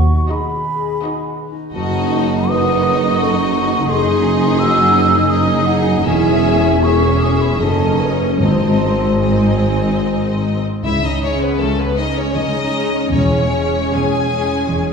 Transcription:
Already playing: D#2 D#3 F#3 B3 F#4 B4 C#6
0.06 D#4
0.28 D#4 F#4 G#4 D#5 B5
0.55 B4
0.80 D#5
1.02 D#4 F#4 B4 D#5
1.28 F#4
1.52 D#4
1.73 F#1 F#2 D#4 F#4 D#5 A5
2.00 F#3
2.11 D#4
2.25 D#4
2.49 F#3 D#4 F#4 B4 D#5 D#6
2.74 F#4
2.98 D#5
3.21 F#4 A4 C#6
3.44 D#4
3.67 F#3
3.89 F#1 F#2 D#4 G#4 D#5 C6
4.13 F#3
4.36 D#4
4.59 F#3 F#4 E6
4.82 G#4
4.93 D#4
5.06 D#5
5.30 D#4 G#4 D#5 D#6
5.55 D#4
5.66 F#5
5.79 F#3
6.03 E1 E2 C#4 E4 G#4 E5 G#5
6.29 E3
6.57 C#4
6.82 C#4 E4 G#4 E5 C#6
7.09 C#5
7.23 D#6
7.31 E4 C#6
7.41 B5
7.51 C#6
7.59 F#1 F#2 C#4 D#4 A4 D#5 A5
7.87 C#4
7.99 B4
8.13 D#4 D#5
8.38 G#1 G#2 C4 D#4 C5 D#5 A5
8.67 D#3
8.94 C4
9.13 A5
9.20 C4 D#4 D#5 G#5
9.48 D#5
9.76 C5
10.04 D#5
10.31 D#4
10.59 C4
10.84 C#2 C#3 C#4 E4 G#4 E5
11.04 D#4 D#5
11.11 C#4
11.23 G#3 C#4 C#5
11.36 C#5
11.42 B3 B4
11.60 C#2 A3 G#4 A4
11.80 B3 B4
11.85 G#5
11.98 G#3 C#4 D#4 D#5
12.10 C#5
12.17 C#4 C#5
12.34 C#2 D#4 G#4 D#5
12.59 C#4
12.72 G#3 C#4
12.85 G#3
13.11 E1 E2 G#3 C#4 C#5
13.37 C#4
13.52 G#3 C#4
13.65 C#5
13.92 E1 E2 G#4 G#5
14.19 G#5
14.32 G#3 C#4
14.43 C#5
14.69 E1 E2 G#4

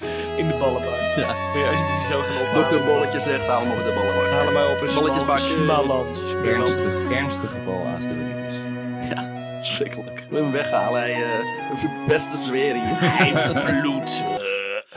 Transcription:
0.02 E2 G#4 E5
0.83 D#5
1.23 F#2 C#5 D#5 A5
2.03 B4
2.41 G#2 E5 G#5
2.83 F#5
3.23 A#4 E5
3.64 F#2 B4 D#5
4.87 E2 C#4 C#5
5.71 G#4
6.14 F#2 F#4 C#5
7.07 C#4
7.52 B2 B3 D#5
8.93 F#5
9.37 E5
9.86 D#5
10.29 B2 F#3 D#4 D#5
10.51 B3
10.73 D#4
10.93 F#4
11.15 D#4 A#4 A#5
11.35 B3
11.56 C#3 E3 G#4 G#5
11.75 A#3
11.96 C#4
12.16 E4
12.37 C#4 F#4 F#5
12.57 A#3
12.78 D#3
12.98 F#3
13.17 B3
13.39 F#3
13.59 D#3 E4 E5
13.80 F#3
14.01 B3 F#4 F#5
14.21 F#3

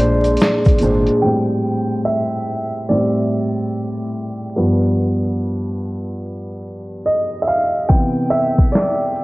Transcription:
Already playing: A#1 A#2 G#3 D4 D5
0.00 C5, closed hi-hat
0.24 closed hi-hat, shaker
0.37 closed hi-hat, shaker
0.42 snare
0.65 kick, closed hi-hat, shaker
0.78 A#2 G#3, closed hi-hat, shaker
0.83 G#1 D4 C5
1.07 closed hi-hat, shaker
1.22 A2 G3 C4 G5
2.05 E5
2.89 A2 G3 C4 D5
4.56 G2 F3 B3
7.06 D#5
7.42 E5
7.47 F5
7.89 C3 E3 B3 G5, kick, closed hi-hat
8.30 E5, closed hi-hat
8.58 kick, closed hi-hat
8.72 D5, snare, closed hi-hat
9.01 closed hi-hat
9.16 closed hi-hat

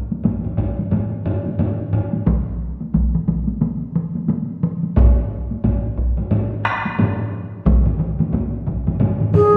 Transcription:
0.12 taiko high
0.24 taiko, taiko low-mid, taiko high
0.45 taiko low-mid
0.58 taiko, taiko low-mid, taiko high
0.79 taiko high
0.91 taiko low-mid, taiko high
1.26 taiko low-mid
1.46 taiko high
1.59 taiko low-mid, taiko high
1.93 taiko low-mid
2.13 taiko high
2.26 taiko, taiko mid, taiko high
2.81 taiko high
2.94 taiko, taiko mid, taiko high
3.15 taiko mid
3.28 taiko, taiko mid, taiko high
3.48 taiko high
3.61 taiko mid, taiko high
3.96 taiko mid
4.15 taiko high
4.28 taiko mid, taiko high
4.63 taiko mid
4.83 taiko high
4.96 taiko, taiko low-mid, taiko high
5.51 taiko high
5.64 taiko, taiko low-mid, taiko high
5.98 taiko
6.17 taiko low-mid, taiko high
6.31 taiko low-mid, taiko high
6.65 taiko rim
6.85 taiko high
6.99 taiko low-mid, taiko high
7.66 taiko, taiko low-mid, taiko mid, taiko high
7.86 taiko low-mid, taiko mid
7.99 taiko low-mid, taiko mid
8.19 taiko low-mid, taiko mid, taiko high
8.33 taiko, taiko low-mid, taiko mid, taiko high
8.67 taiko, taiko low-mid, taiko mid, taiko high
8.87 taiko low-mid, taiko mid, taiko high
9.00 taiko low-mid, taiko mid, taiko high
9.20 taiko low-mid, taiko mid
9.34 G#4, taiko low-mid, taiko mid

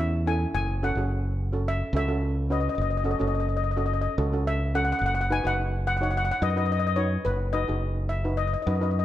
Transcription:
Already playing: E2
0.00 E5
0.26 C#4 E4 A4 G#5
0.55 F#1 G#5
0.83 C#4 F#4 A4 F#5
0.95 F#1 C#4 F#4 G#4
1.52 C#4 F#4 A4
1.68 E5
1.93 C#2 C#4 F#4 A4 E5
2.08 C#4 F#4 A4
2.50 C#4 F#4 B4 D#5
2.60 D#5
2.69 D#5
2.75 F#1 D#5
2.81 D#5
2.90 D#5
2.97 D#5
3.04 C#4 F#4 A4 D#5
3.11 D#5
3.19 F#1 C#4 F#4 A4 D#5
3.27 D#5
3.35 D#5
3.40 D#5
3.49 D#5
3.57 D#5
3.64 D#5
3.71 D#5
3.77 C#4 F#4 A4 D#5
3.86 D#5
3.93 D#5
4.01 D#5
4.18 C#2 C#4 F#4 A4
4.32 C#4 F#4 A4
4.47 E5
4.74 C#4 F#4 A4 F#5
4.85 F#5
4.92 F#5
4.99 F#1 F#5
5.06 F#5
5.15 F#5
5.21 F#5
5.30 D#4 F#4 B4 G#5
5.44 F#1 D#4 F#4 B4 F#5
5.87 F#5
5.97 D#4 F#5
6.01 F#4 C#5 F#5
6.11 F#5
6.17 F#5
6.25 F#5
6.31 F#5
6.41 F#2 D#4 F#4 B4 D#5
6.50 D#5
6.56 D#4 F#4 B4 D#5
6.66 D#5
6.72 D#5
6.79 D#5
6.87 D#5
6.96 D#4 F#4 B4 C#5
7.25 F#1 B4
7.53 D#4 F#4 B4 D#5
7.68 F#1 D#4 F#4 G#4
8.09 E5
8.24 D#4 F#4 B4
8.37 D#5
8.47 D#5
8.54 D#5
8.62 D#4 D#5
8.67 F#2 F#4 B4 D#5
8.75 D#5
8.81 D#4 F#4 B4 D#5
8.91 D#5
8.99 D#5

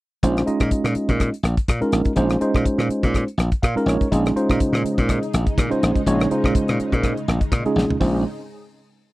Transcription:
0.23 A#1 G#3 C#4 D#4 F4 C5, kick, closed hi-hat
0.37 cross-stick, closed hi-hat
0.46 G#3 C#4 D#4 F4 D#5, closed hi-hat
0.60 A#2, kick, cross-stick, closed hi-hat
0.71 kick, closed hi-hat
0.84 A#2, cross-stick, closed hi-hat
0.95 muted slap bass stroke, closed hi-hat
1.09 A#2, kick, closed hi-hat
1.20 kick, cross-stick, closed hi-hat
1.34 closed hi-hat
1.43 A#1, cross-stick, closed hi-hat
1.57 kick, closed hi-hat
1.68 A#2, kick, cross-stick, closed hi-hat
1.81 G#3 C#4 D#4 F4 A#4, muted slap bass stroke, closed hi-hat
1.92 A#1, cross-stick, closed hi-hat
2.05 kick, closed hi-hat
2.16 A#1 G#3 C#4 D#4 F4 C5, kick, closed hi-hat
2.29 cross-stick, closed hi-hat
2.41 G#3 C#4 D#4 F4 C5, closed hi-hat
2.54 A#2, kick, cross-stick
2.65 muted slap bass stroke, kick, closed hi-hat
2.78 A#2, cross-stick, closed hi-hat
2.89 muted slap bass stroke, closed hi-hat
3.03 A#2, kick, closed hi-hat
3.14 kick, cross-stick, closed hi-hat
3.28 closed hi-hat
3.38 A#1, cross-stick, closed hi-hat
3.52 kick, closed hi-hat
3.62 A#2 F5, kick, cross-stick, closed hi-hat
3.75 G#3 C#4 D#4 F4 A#4, muted slap bass stroke, closed hi-hat
3.86 A#1 C#5, cross-stick, closed hi-hat
4.01 kick, closed hi-hat
4.11 A#1 C#3 G#3 C#4 D#4 F4 G#4, kick, closed hi-hat
4.26 cross-stick, closed hi-hat
4.35 G#3 C#4 D#4 F4 C5, muted slap bass stroke, closed hi-hat
4.50 A#2, kick, cross-stick, closed hi-hat
4.60 muted slap bass stroke, kick, closed hi-hat
4.73 A#2, cross-stick, closed hi-hat
4.84 muted slap bass stroke, closed hi-hat
4.98 A#2, kick, closed hi-hat
5.09 kick, cross-stick, closed hi-hat
5.23 closed hi-hat
5.33 A#1, cross-stick, closed hi-hat
5.46 kick, closed hi-hat
5.58 A#2, kick, cross-stick, closed hi-hat
5.70 G#3 C#4 D#4 F4 C5, muted slap bass stroke, closed hi-hat
5.83 A#1, cross-stick, closed hi-hat
5.96 muted slap bass stroke, kick, closed hi-hat
6.07 A#1 G#3 C#4 D#4 F4 C#5, kick, closed hi-hat
6.20 cross-stick, closed hi-hat
6.30 G#3 C#4 D#4 F4 C5, muted slap bass stroke, closed hi-hat
6.44 A#2, kick, cross-stick
6.55 muted slap bass stroke, kick, closed hi-hat
6.68 A#2, cross-stick, closed hi-hat
6.80 muted slap bass stroke, closed hi-hat
6.92 A#2, kick, closed hi-hat
7.03 kick, cross-stick, closed hi-hat
7.17 closed hi-hat
7.28 A#1, cross-stick, closed hi-hat
7.41 kick, closed hi-hat
7.52 A#2, kick, cross-stick, closed hi-hat
7.65 G#3 C#4 D#4 F4 G#4, muted slap bass stroke, closed hi-hat
7.76 A#1, snare
7.89 muted slap bass stroke, floor tom
8.00 A#1 C#3 G#3 C4 C#4 D#4 F4 C5, kick, open hi-hat

